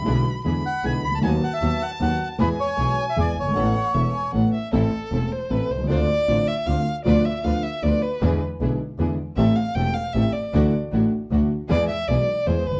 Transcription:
X:1
M:3/4
L:1/16
Q:1/4=155
K:A
V:1 name="Bandoneon"
z6 f2 g2 b a | g2 f e3 f2 f3 z | B2 c4- c e d2 c2- | c8 z4 |
[K:Am] z12 | z12 | z12 | z12 |
z12 | z12 | z12 |]
V:2 name="Violin"
b4 b8 | a12 | g12 | f4 e2 g2 f2 e2 |
[K:Am] A6 c2 B2 c2 | d6 e2 f3 z | d2 e2 f2 e2 d2 B2- | B2 z8 z2 |
e2 f2 g2 f2 e2 d2- | d2 z8 z2 | d2 e2 d4 c2 B2 |]
V:3 name="String section"
[DEG]2 z2 [DEG]2 z2 [DEG]2 z2 | [B,^DF]2 z2 [B,DF]2 z2 [B,DF]2 z2 | [B,EG]2 z2 [B,EG]2 z2 [B,EG]2 z2 | [B,CA]2 z2 [B,CA]2 z2 [B,CA]2 z2 |
[K:Am] [CEA]2 z2 [CEA]2 z2 [CEA]2 z2 | [DFc]2 z2 [DFc]2 z2 [DFc]2 z2 | [DFB]2 z2 [DFB]2 z2 [DFB]2 z2 | [DE^G]2 z2 [DEG]2 z2 [DEG]2 z2 |
[CGA]2 z2 [CGA]2 z2 [CGA]2 z2 | [DE^F]2 z2 [DEF]2 z2 [DEF]2 z2 | [B,E^G]2 z2 [B,EG]2 z2 [B,EG]2 z2 |]
V:4 name="Grand piano" clef=bass
[B,,,B,,D,G,B,E]2 z2 [E,,D,E,G,B,E]2 z2 [B,,,B,,D,G,B,E]2 z/2 =C,,/2 ^C,,/2 D,,/2 | [^D,,^D,F,B,F]2 z2 [D,,D,F,B,F]2 z2 [D,,D,F,B,F]2 z2 | [E,,E,G,B,G]2 z2 [B,,,B,,E,G,B,G]2 z2 [E,,E,G,B,G]2 z/2 F,,,/2 =G,,,/2 ^G,,,/2 | [A,,,A,,E,B,CA]2 z2 [E,,,E,,E,B,CA]2 z2 [A,,,A,,E,B,CA]2 z2 |
[K:Am] [A,,,A,,E,A,CA]2 z2 [E,,,E,,E,A,CA]2 z2 [A,,,A,,E,A,CA]2 z/2 B,,,/2 C,,/2 ^C,,/2 | [D,,D,A,CF]2 z2 [A,,,A,,D,A,CF]2 z2 [D,,D,A,CF]2 z2 | [D,,D,F,B,F]2 z2 [D,,D,F,B,F]2 z2 [D,,D,F,B,F]2 z2 | [E,,D,E,^G,B,E]2 z2 [B,,,B,,D,G,B,E]2 z2 [E,,D,E,G,B,E]2 z2 |
[A,,,A,,E,A,CG]2 z2 [E,,,E,,E,A,CG]2 z2 [A,,,A,,E,A,CG]2 z2 | [D,,D,E,A,D^F]2 z2 [A,,,A,,E,A,DF]2 z2 [D,,D,E,A,DF]2 z2 | [E,,E,^G,B,^G]2 z2 [B,,,B,,E,G,B,G]2 z2 [E,,E,G,B,G]2 z/2 ^F,,,/2 =G,,,/2 z/2 |]
V:5 name="Double bass" clef=bass
B,,,2 z2 E,,2 z2 B,,,2 C,,2 | ^D,,2 z2 D,,2 z2 D,,2 z2 | E,,2 z2 B,,,2 z2 E,,2 =G,,,2 | A,,,2 z2 E,,,2 z2 A,,,2 z2 |
[K:Am] A,,,2 z2 E,,,2 z2 A,,,2 C,,2 | D,,2 z2 A,,,2 z2 D,,2 z2 | D,,2 z2 D,,2 z2 D,,2 z2 | E,,2 z2 B,,,2 z2 E,,2 z2 |
A,,,2 z2 E,,,2 z2 A,,,2 z2 | D,,2 z2 A,,,2 z2 D,,2 z2 | E,,2 z2 B,,,2 z2 E,,2 G,,,2 |]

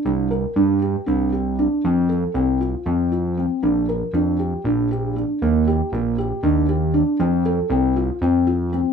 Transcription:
X:1
M:7/8
L:1/8
Q:1/4=118
K:Eblyd
V:1 name="Felt piano"
D B D G D G D | C A C F C F C | D B D G D G D | B, G B, G D G D |
C A C F C F C |]
V:2 name="Analog synth bass" clef=bass
C,,2 G,,2 C,,3 | F,,2 C,,2 F,,3 | B,,,2 F,,2 B,,,3 | E,,2 B,,,2 E,,3 |
F,,2 C,,2 F,,3 |]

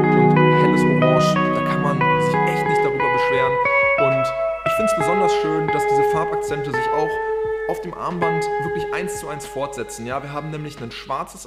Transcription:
X:1
M:4/4
L:1/8
Q:1/4=88
K:Bmix
V:1 name="Pedal steel guitar"
G B2 d c2 B G | G B2 c e2 e G- | G G3 A3 z | G8 |]
V:2 name="Analog synth pad" clef=bass
[D,F,B,F]8 | z8 | z8 | z8 |]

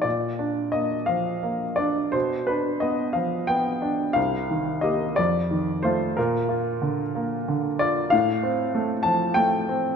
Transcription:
X:1
M:6/8
L:1/8
Q:3/8=60
K:Bb
V:1 name="Grand piano"
d2 e f2 d | c =B e f g2 | f2 e d2 c | B2 z3 d |
f3 a g2 |]
V:2 name="Grand piano"
B,, D B, F, B, D | =B,, D =B, F, B, D | C,, E, [B,G] F,, E, [A,F] | B,, F D, B, D, F |
A,, C A, F, A, C |]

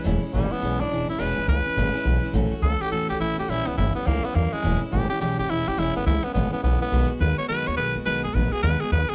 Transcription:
X:1
M:4/4
L:1/8
Q:"Swing" 1/4=210
K:E
V:1 name="Tenor saxophone"
z2 =G, B,2 =D2 E | B2 B6 | z2 A =G A G E G | E B, E B, ^A, B, A, G,- |
G, z =G G G G E G | E B, E B, B, B, B, B,- | B, z B c B c B z | B G B G B G B G |]
V:2 name="Steel-string acoustic guitar"
[E,,B,,E,G,CE] [E,G,CE] [E,G,CE] [E,G,CE] [E,,B,,E,G,CE] [E,G,CE] [E,G,CE] [E,G,CE] | [E,,B,,E,G,CE] [E,G,CE] [E,G,CE] [E,G,CE] [E,,B,,E,G,CE] [E,G,CE] [E,G,CE] [E,G,CE] | [A,,E,A,CF] [A,CF] [E,A,CF] [A,CF] [A,,E,A,CF] [A,CF] [E,A,CF] [A,CF] | [^A,,E,=G,CE] [G,CE] [E,G,CE] [G,CE] [A,,E,G,CE] [G,CE] [E,G,CE] [G,CE] |
[E,,B,,E,G,CE] [E,G,CE] [E,G,CE] [E,G,CE] [E,,B,,E,G,CE] [E,G,CE] [E,G,CE] [E,G,CE] | [E,,B,,E,G,CE] [E,G,CE] [E,G,CE] [E,G,CE] [E,,B,,E,G,CE] [E,G,CE] [E,G,CE] [E,G,CE] | [B,,D,G,B,F] [G,B,F] [D,G,B,F] [G,B,F] [B,,D,G,B,F] [G,B,F] [D,G,B,F] [G,B,F] | [B,,D,G,B,F] [G,B,F] [D,G,B,F] [G,B,F] [B,,D,G,B,F] [G,B,F] [D,G,B,F] [B,F] |]
V:3 name="Upright bass" clef=bass
E,,, z G,,, z B,,, G,,, E,,, G,,, | E,,, G,,, C,, z G,,, z B,,, z | A,,, z C,, z E,, C,, A,,, C,, | ^A,,, C,, =G,,, z C,, z E,, z |
E,,, z G,,, z B,,, G,,, E,,, G,,, | E,,, G,,, C,, z G,,, z B,,, z | B,,, z D,, z F,, D,, B,,, D,, | B,,, D,, A,,, z D,, z D,, z |]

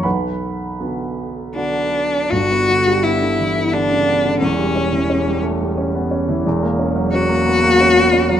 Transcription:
X:1
M:3/4
L:1/16
Q:1/4=88
K:Glyd
V:1 name="Cello"
z8 D4 | F4 E4 D4 | C6 z6 | z4 F8 |]
V:2 name="Grand piano"
[Bfb]8- [Bfb]2 z2 | z12 | z12 | z12 |]
V:3 name="Grand piano" clef=bass
B,,,4 [D,B,F]4 [D,B,F]4 | [G,,,G,,] B, D, G, B, D, E, B, D, C, B, D, | [E,,,E,,] G, C E, C G, A, G, C B, C E, | [E,,,E,,] ^A, C F, C A, B, A, C B, C F, |]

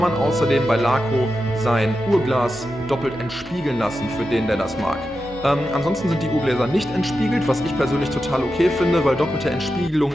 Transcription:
X:1
M:4/4
L:1/16
Q:1/4=73
K:Amix
V:1 name="Violin"
e12- e3 z | a4 g4 f2 e2 e2 f2 | f8 e4 e2 g2 |]
V:2 name="Violin"
B4 A8- A2 z2 | E6 c2 B4 A4 | D6 B2 A4 G4 |]
V:3 name="Viola"
E4 A,6 F2 E4 | C16 | D4 E2 D2 C4 B,4 |]
V:4 name="Cello" clef=bass
A,,12 B,,3 z | C,4 E,,4 F,,4 A,,4 | B,,4 D,,4 E,,4 G,,4 |]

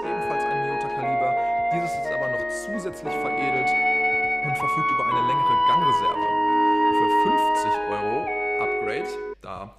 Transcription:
X:1
M:3/4
L:1/16
Q:1/4=58
K:A#phr
V:1 name="Flute"
g4 e4 d3 z | [K:G#m] f6 c'2 b4 | a6 g2 f3 z |]
V:2 name="Harp"
(3[A,,,GA]2 C2 A2 (3c2 A2 c2 (3A2 E2 C2 | [K:G#m] (3=D,,2 C2 =A2 (3f2 c2 f2 (3E,,2 B,2 [Gf]2 | (3G,,2 B,2 G2 (3d2 B2 d2 (3G2 F2 B,2 |]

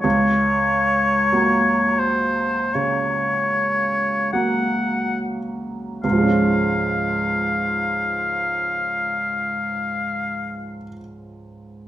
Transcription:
X:1
M:4/4
L:1/8
Q:1/4=41
K:Db
V:1 name="Oboe"
d3 c d2 g z | f8 |]
V:2 name="Grand piano" clef=bass
D,,2 [G,B,G]2 D,2 [G,B,G]2 | [D,,A,,F,A,DF]8 |]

